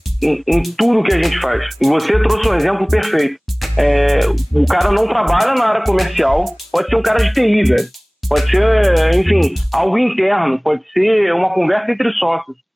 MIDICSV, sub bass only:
0, 0, Header, 1, 2, 480
1, 0, Start_track
1, 0, Key_signature, 1, "minor"
1, 0, Tempo, 594059
1, 47, Time_signature, 4, 2, 24, 8
1, 7977, End_track
2, 0, Start_track
2, 0, Title_t, "Sub bass"
2, 0, Program_c, 0, 38
2, 47, Note_on_c, 0, 28, 100
2, 129, Note_off_c, 0, 28, 0
2, 415, Note_on_c, 0, 31, 91
2, 486, Note_off_c, 0, 31, 0
2, 1727, Note_on_c, 0, 35, 94
2, 1886, Note_off_c, 0, 35, 0
2, 1965, Note_on_c, 0, 33, 98
2, 2048, Note_off_c, 0, 33, 0
2, 2330, Note_on_c, 0, 38, 96
2, 2403, Note_off_c, 0, 38, 0
2, 2925, Note_on_c, 0, 33, 94
2, 3581, Note_off_c, 0, 33, 0
2, 3642, Note_on_c, 0, 38, 78
2, 3804, Note_off_c, 0, 38, 0
2, 3884, Note_on_c, 0, 28, 101
2, 3968, Note_off_c, 0, 28, 0
2, 4255, Note_on_c, 0, 31, 93
2, 4326, Note_off_c, 0, 31, 0
2, 5082, Note_on_c, 0, 26, 86
2, 5167, Note_off_c, 0, 26, 0
2, 5803, Note_on_c, 0, 35, 104
2, 5887, Note_off_c, 0, 35, 0
2, 6169, Note_on_c, 0, 38, 103
2, 6243, Note_off_c, 0, 38, 0
2, 6763, Note_on_c, 0, 35, 85
2, 7420, Note_off_c, 0, 35, 0
2, 7479, Note_on_c, 0, 40, 87
2, 7642, Note_off_c, 0, 40, 0
2, 7722, Note_on_c, 0, 28, 102
2, 7807, Note_off_c, 0, 28, 0
2, 7977, End_track
0, 0, End_of_file